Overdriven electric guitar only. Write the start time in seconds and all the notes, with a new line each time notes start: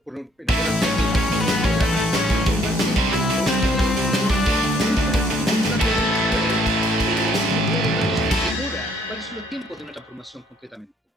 0.50 E4 E5
0.82 C#4 C#5
1.15 C#4 C#5
1.41 B3 B4
1.64 C#4 C#5
1.81 A3 A4
2.15 C#4 C#5
3.13 E4 E5
3.48 C4 C5
3.79 C4 C5
4.30 D4 D5
5.81 A4
8.31 A4